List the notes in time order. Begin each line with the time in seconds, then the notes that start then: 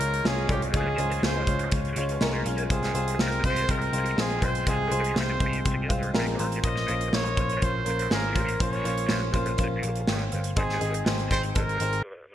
Already playing: G#2 A#4
0.00 C#2 G#3 C#4 F4 C#5, closed hi-hat
0.14 closed hi-hat
0.24 C2 G#3 C#4 F4 G#4 C#5, snare
0.48 C2 G#3 C#4 F4 G4 C#5, kick, closed hi-hat
0.62 closed hi-hat
0.73 C#2 G#2 G#3 C#4 F4 G#4 C#5, kick, closed hi-hat
0.97 C#2 G#3 C#4 F4 C5, closed hi-hat
1.12 closed hi-hat
1.23 C#2 G#3 C#4 F4 C5 C#5, snare
1.47 C#2 G#3 C#4 F4 C#5, kick, closed hi-hat
1.59 closed hi-hat
1.71 C#2 G#3 C#4 F4 C#5, kick, closed hi-hat
1.85 closed hi-hat
1.96 C#2 G#3 C#4 F4 C#5, closed hi-hat
2.09 closed hi-hat
2.20 C2 G#3 C#4 F4 A#4 G#5, snare
2.46 B1 G#3 C#4 F4 C#5 F5, closed hi-hat
2.58 closed hi-hat
2.70 C2 C3 G#3 C4 F4 G#4 C5, kick, closed hi-hat
2.83 snare, closed hi-hat
2.93 C2 G#3 C4 F4 C5, closed hi-hat
3.08 closed hi-hat
3.19 C2 G#3 C4 F4 A#4 C5, snare
3.32 closed hi-hat
3.43 C2 G#3 C4 F4 C5, kick, closed hi-hat
3.56 closed hi-hat
3.68 C2 G#3 C4 F4 A#4 C5, kick, closed hi-hat
3.82 closed hi-hat
3.92 C2 G#3 C4 F4 C5, closed hi-hat
4.06 closed hi-hat
4.16 A#1 G#3 C4 F4 G#4 C5, snare
4.30 closed hi-hat
4.41 B1 G#3 C4 F4 C5, kick, closed hi-hat
4.55 closed hi-hat
4.66 C2 C3 G#3 C4 F4 G#4 C5, kick, closed hi-hat
4.90 C2 G#3 C4 F4 C5, closed hi-hat
5.04 closed hi-hat
5.15 C2 G#3 C4 F4 C5, snare
5.40 C2 G#3 C4 F4 C5, kick, closed hi-hat
5.53 closed hi-hat
5.64 C2 G#3 C4 F4 C5, kick, closed hi-hat
5.88 C2 G#3 C4 F4 C5 F5, kick, closed hi-hat
6.03 closed hi-hat
6.14 A#1 G#3 C4 F4 A#4 G#5, snare
6.27 closed hi-hat
6.38 A1 G#3 C4 F4 C5 A#5, closed hi-hat
6.52 closed hi-hat
6.63 A#1 A#3 C#4 F4 C5 D#5, kick, closed hi-hat
6.76 snare
6.87 A#1 A#3 C#4 F4 C5, closed hi-hat
7.01 closed hi-hat
7.12 A#1 A#3 C#4 F4 C5 C#5, snare
7.26 closed hi-hat
7.36 A#1 A#3 C#4 F4 C5, kick, closed hi-hat
7.50 closed hi-hat
7.61 A#1 A#3 C#4 F4 C5, kick, closed hi-hat
7.85 A#1 A#3 C#4 F4 A#4, closed hi-hat
7.99 closed hi-hat
8.10 G#1 A#3 C#4 F4 G#4 A#4, snare
8.34 A1 A#3 C#4 F4 C5, kick, closed hi-hat
8.49 closed hi-hat
8.59 A#1 A#3 C#4 F4 C5 C#5, kick, closed hi-hat
8.73 closed hi-hat
8.83 A#1 A#3 C#4 F4 C5, closed hi-hat
8.98 closed hi-hat
9.08 A#1 A#3 C#4 F4 C5, snare
9.33 A#1 A#3 C#4 F4 C5, kick, closed hi-hat
9.46 closed hi-hat
9.57 A#1 A#3 C#4 F4 C5, kick, closed hi-hat
9.82 A#1 C5 F5, closed hi-hat
9.95 closed hi-hat
10.07 G#1 C#5 G5, snare
10.32 G1 C5 F5, closed hi-hat
10.44 closed hi-hat
10.56 G#1 G#3 C4 D#4 G#4 C5, kick, closed hi-hat
10.69 snare
10.80 G#1 G#3 C4 D#4 G#4, closed hi-hat
10.94 closed hi-hat
11.05 G#1 G#3 C4 D#4 C5, snare
11.19 closed hi-hat
11.30 G#1 G#3 C4 D#4 C5, kick, closed hi-hat
11.43 closed hi-hat
11.55 G#1 G#3 C4 D#4 A#4 C5, kick, closed hi-hat
11.69 closed hi-hat
11.80 G#1 G#3 C4 D#4 C5, closed hi-hat
11.93 closed hi-hat